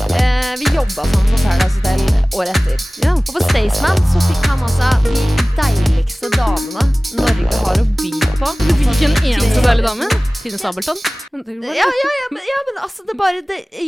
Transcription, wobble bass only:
0, 0, Header, 1, 2, 480
1, 0, Start_track
1, 0, Key_signature, -4, "minor"
1, 0, Tempo, 472441
1, 1153, Time_signature, 4, 2, 24, 8
1, 11459, End_track
2, 0, Start_track
2, 0, Title_t, "Wobble bass"
2, 0, Program_c, 0, 39
2, 93, Note_on_c, 0, 41, 104
2, 177, Note_off_c, 0, 41, 0
2, 673, Note_on_c, 0, 29, 99
2, 790, Note_off_c, 0, 29, 0
2, 3453, Note_on_c, 0, 41, 97
2, 3537, Note_off_c, 0, 41, 0
2, 3693, Note_on_c, 0, 32, 98
2, 3910, Note_off_c, 0, 32, 0
2, 3932, Note_on_c, 0, 41, 101
2, 4017, Note_off_c, 0, 41, 0
2, 7294, Note_on_c, 0, 32, 96
2, 7378, Note_off_c, 0, 32, 0
2, 7533, Note_on_c, 0, 34, 101
2, 7751, Note_off_c, 0, 34, 0
2, 7773, Note_on_c, 0, 32, 98
2, 7857, Note_off_c, 0, 32, 0
2, 8354, Note_on_c, 0, 32, 100
2, 8471, Note_off_c, 0, 32, 0
2, 11459, End_track
0, 0, End_of_file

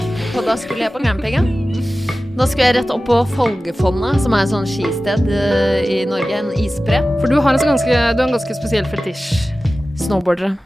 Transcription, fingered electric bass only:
0, 0, Header, 1, 2, 480
1, 0, Start_track
1, 0, Key_signature, 2, "major"
1, 0, Tempo, 689655
1, 954, Time_signature, 4, 2, 24, 8
1, 7107, End_track
2, 0, Start_track
2, 0, Title_t, "Fingered electric bass"
2, 0, Program_c, 0, 33
2, 0, Note_on_c, 0, 33, 85
2, 199, Note_off_c, 0, 33, 0
2, 866, Note_on_c, 0, 38, 93
2, 943, Note_off_c, 0, 38, 0
2, 957, Note_on_c, 0, 31, 106
2, 1648, Note_off_c, 0, 31, 0
2, 1681, Note_on_c, 0, 30, 98
2, 1880, Note_off_c, 0, 30, 0
2, 2162, Note_on_c, 0, 31, 86
2, 2361, Note_off_c, 0, 31, 0
2, 2644, Note_on_c, 0, 28, 74
2, 2842, Note_off_c, 0, 28, 0
2, 2876, Note_on_c, 0, 33, 97
2, 3567, Note_off_c, 0, 33, 0
2, 3600, Note_on_c, 0, 30, 106
2, 3800, Note_off_c, 0, 30, 0
2, 3843, Note_on_c, 0, 28, 89
2, 4041, Note_off_c, 0, 28, 0
2, 4709, Note_on_c, 0, 33, 92
2, 4785, Note_off_c, 0, 33, 0
2, 4798, Note_on_c, 0, 38, 92
2, 5488, Note_off_c, 0, 38, 0
2, 5522, Note_on_c, 0, 37, 96
2, 5721, Note_off_c, 0, 37, 0
2, 6001, Note_on_c, 0, 38, 80
2, 6200, Note_off_c, 0, 38, 0
2, 6488, Note_on_c, 0, 33, 76
2, 6684, Note_off_c, 0, 33, 0
2, 6718, Note_on_c, 0, 38, 96
2, 7107, Note_off_c, 0, 38, 0
2, 7107, End_track
0, 0, End_of_file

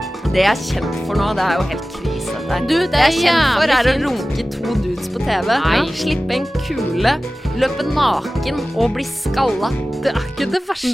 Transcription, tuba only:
0, 0, Header, 1, 2, 480
1, 0, Start_track
1, 0, Key_signature, 3, "major"
1, 0, Tempo, 450450
1, 263, Time_signature, 4, 2, 24, 8
1, 11238, End_track
2, 0, Start_track
2, 0, Title_t, "Tuba"
2, 0, Program_c, 0, 58
2, 268, Note_on_c, 0, 33, 89
2, 503, Note_on_c, 0, 40, 83
2, 519, Note_off_c, 0, 33, 0
2, 609, Note_off_c, 0, 40, 0
2, 635, Note_on_c, 0, 40, 105
2, 1700, Note_off_c, 0, 40, 0
2, 2184, Note_on_c, 0, 33, 78
2, 2492, Note_off_c, 0, 33, 0
2, 2544, Note_on_c, 0, 40, 89
2, 3249, Note_off_c, 0, 40, 0
2, 3377, Note_on_c, 0, 45, 78
2, 3987, Note_off_c, 0, 45, 0
2, 4102, Note_on_c, 0, 30, 84
2, 4411, Note_off_c, 0, 30, 0
2, 4465, Note_on_c, 0, 37, 86
2, 5171, Note_off_c, 0, 37, 0
2, 5297, Note_on_c, 0, 42, 81
2, 5908, Note_off_c, 0, 42, 0
2, 6018, Note_on_c, 0, 35, 81
2, 6330, Note_off_c, 0, 35, 0
2, 6384, Note_on_c, 0, 42, 96
2, 6849, Note_off_c, 0, 42, 0
2, 7218, Note_on_c, 0, 47, 82
2, 7829, Note_off_c, 0, 47, 0
2, 7939, Note_on_c, 0, 40, 83
2, 8251, Note_off_c, 0, 40, 0
2, 8303, Note_on_c, 0, 35, 89
2, 8808, Note_off_c, 0, 35, 0
2, 8905, Note_on_c, 0, 40, 93
2, 9108, Note_off_c, 0, 40, 0
2, 9145, Note_on_c, 0, 52, 82
2, 9753, Note_off_c, 0, 52, 0
2, 9863, Note_on_c, 0, 43, 84
2, 10173, Note_off_c, 0, 43, 0
2, 10238, Note_on_c, 0, 38, 93
2, 10938, Note_off_c, 0, 38, 0
2, 11067, Note_on_c, 0, 55, 78
2, 11238, Note_off_c, 0, 55, 0
2, 11238, End_track
0, 0, End_of_file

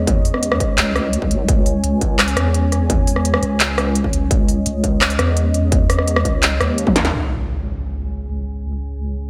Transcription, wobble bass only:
0, 0, Header, 1, 2, 480
1, 0, Start_track
1, 0, Key_signature, 4, "minor"
1, 0, Tempo, 352941
1, 101, Time_signature, 4, 2, 24, 8
1, 12638, End_track
2, 0, Start_track
2, 0, Title_t, "Wobble bass"
2, 0, Program_c, 0, 39
2, 0, Note_on_c, 0, 40, 94
2, 800, Note_off_c, 0, 40, 0
2, 1060, Note_on_c, 0, 37, 99
2, 2001, Note_off_c, 0, 37, 0
2, 2021, Note_on_c, 0, 37, 100
2, 2481, Note_off_c, 0, 37, 0
2, 2504, Note_on_c, 0, 37, 98
2, 3203, Note_off_c, 0, 37, 0
2, 3221, Note_on_c, 0, 40, 96
2, 4641, Note_off_c, 0, 40, 0
2, 4662, Note_on_c, 0, 37, 99
2, 5602, Note_off_c, 0, 37, 0
2, 5617, Note_on_c, 0, 37, 93
2, 5840, Note_off_c, 0, 37, 0
2, 5860, Note_on_c, 0, 37, 103
2, 6321, Note_off_c, 0, 37, 0
2, 6343, Note_on_c, 0, 37, 105
2, 7042, Note_off_c, 0, 37, 0
2, 7059, Note_on_c, 0, 40, 96
2, 8480, Note_off_c, 0, 40, 0
2, 8501, Note_on_c, 0, 37, 100
2, 8961, Note_off_c, 0, 37, 0
2, 8984, Note_on_c, 0, 39, 92
2, 9683, Note_off_c, 0, 39, 0
2, 9706, Note_on_c, 0, 37, 83
2, 12638, Note_off_c, 0, 37, 0
2, 12638, End_track
0, 0, End_of_file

